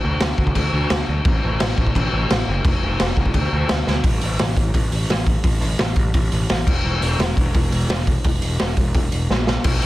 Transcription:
0.04 0.15 D2 medium
0.20 0.32 D2 loud
0.20 snare loud
0.20 crash medium
0.38 0.50 D2 medium
0.38 kick medium
0.47 kick medium
0.55 0.67 D2 medium
0.55 kick medium
0.55 crash medium
0.73 0.84 D2 medium
0.90 1.02 D2 loud
0.90 snare loud
0.90 crash medium
1.08 1.20 D2 medium
1.25 1.37 A1 loud
1.25 kick loud
1.25 crash medium
1.44 1.55 A1 loud
1.60 1.72 A1 loud
1.60 snare loud
1.60 crash medium
1.78 1.90 A1 medium
1.78 kick medium
1.87 kick medium
1.95 2.07 A1 loud
1.95 kick medium
1.95 crash medium
2.13 2.24 A1 medium
2.30 2.42 A1 medium
2.30 snare loud
2.30 crash medium
2.48 2.59 F#1 loud
2.65 2.76 F1 loud
2.65 kick loud
2.65 crash medium
2.83 2.94 F1 medium
3.00 3.12 F1 loud
3.00 snare loud
3.00 crash medium
3.17 3.29 F1 medium
3.17 kick medium
3.26 kick medium
3.34 3.46 D2 medium
3.34 kick loud
3.34 crash medium
3.52 3.64 D2 medium
3.69 3.81 D2 medium
3.69 snare loud
3.69 crash medium
3.87 3.99 D2 medium
3.87 snare medium
4.04 4.18 A1 medium
4.04 kick loud
4.04 open hi-hat medium
4.21 4.36 A1 medium
4.21 open hi-hat medium
4.39 4.53 A1 medium
4.39 snare loud
4.39 open hi-hat medium
4.57 4.70 A1 medium
4.57 kick medium
4.57 open hi-hat medium
4.74 4.88 A1 medium
4.74 kick loud
4.74 open hi-hat medium
4.92 5.05 A1 medium
4.92 open hi-hat medium
5.09 5.36 A1 medium
5.09 snare loud
5.09 open hi-hat medium
5.26 kick medium
5.26 open hi-hat medium
5.44 5.58 A1 medium
5.44 kick loud
5.44 open hi-hat medium
5.60 5.74 A1 medium
5.60 open hi-hat medium
5.79 5.93 A1 loud
5.79 snare loud
5.79 open hi-hat medium
5.96 6.10 A1 medium
5.96 kick medium
5.96 open hi-hat medium
6.14 6.28 A1 medium
6.14 kick loud
6.14 open hi-hat medium
6.32 6.45 A1 medium
6.32 open hi-hat medium
6.50 6.63 A1 medium
6.50 snare loud
6.50 open hi-hat medium
6.67 6.81 E1 loud
6.67 kick loud
6.67 crash medium
6.84 6.98 E1 medium
7.01 7.15 E1 medium
7.01 open hi-hat medium
7.19 7.33 E1 loud
7.19 snare loud
7.19 open hi-hat medium
7.37 7.51 E1 medium
7.37 kick medium
7.37 open hi-hat medium
7.55 7.68 E1 medium
7.55 kick loud
7.55 open hi-hat medium
7.71 7.85 E1 medium
7.71 open hi-hat medium
7.89 8.16 E1 medium
7.89 snare loud
7.89 open hi-hat medium
8.07 kick medium
8.07 open hi-hat medium
8.24 8.38 E1 loud
8.24 kick loud
8.24 open hi-hat medium
8.42 8.56 E1 medium
8.42 open hi-hat medium
8.59 8.74 E1 medium
8.59 snare loud
8.59 open hi-hat medium
8.77 8.91 E1 medium
8.77 kick medium
8.77 open hi-hat medium
8.94 9.08 E1 medium
8.94 kick loud
8.94 open hi-hat medium
9.12 9.26 E1 medium
9.12 open hi-hat medium
9.30 9.57 A#1 medium
9.30 snare medium
9.47 snare medium
9.64 9.79 B1 medium
9.64 kick loud
9.64 open hi-hat medium
9.64 crash medium
9.82 open hi-hat medium

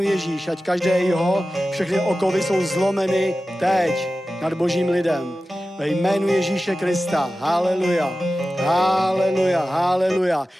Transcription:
0.06 0.59 D#3 medium
0.06 0.70 A4 medium
0.81 0.98 F3 medium
0.81 1.55 C5 medium
1.00 1.17 F#3 medium
1.18 1.36 F3 medium
1.35 1.53 D#3 medium
1.54 1.82 C#3 medium
1.54 1.87 C#5 medium
1.92 2.11 F3 medium
1.92 2.25 G#4 medium
2.11 2.30 D#3 medium
2.29 2.87 C#3 medium
2.29 2.38 A#4 medium
2.38 2.46 C5 medium
2.45 2.54 A#4 medium
2.53 2.62 C5 soft
2.60 2.70 A#4 medium
2.70 2.79 C5 medium
2.79 3.04 A#4 medium
3.07 3.37 C3 medium
3.07 3.89 C#5 medium
3.48 3.67 A#2 soft
3.67 3.87 G#2 soft
3.87 4.17 C3 soft
3.87 5.49 C5 medium
4.28 4.58 A#2 soft
4.68 4.98 C3 medium
5.08 5.38 E3 soft
5.50 5.78 G3 soft
5.89 6.08 F3 medium
6.08 6.27 E3 soft
6.28 6.56 C3 medium
6.28 6.94 G#4 medium
6.68 6.86 D#3 soft
6.87 7.05 F3 soft
7.07 7.34 G3 medium
7.07 7.72 A#4 medium
7.45 7.62 G#3 medium
7.64 7.81 G3 soft
7.82 8.00 F3 medium
7.82 8.48 C5 medium
8.02 8.19 D#3 medium
8.20 8.38 F3 medium
8.39 8.57 C#3 medium
8.58 8.76 C3 medium
8.58 9.23 D#5 medium
8.78 8.96 G#2 medium
8.97 9.15 A#2 medium
9.16 9.34 C3 medium
9.35 9.89 C#3 medium
9.35 10.00 C#5 medium
10.10 10.20 G#2 medium
10.10 10.20 D#5 medium

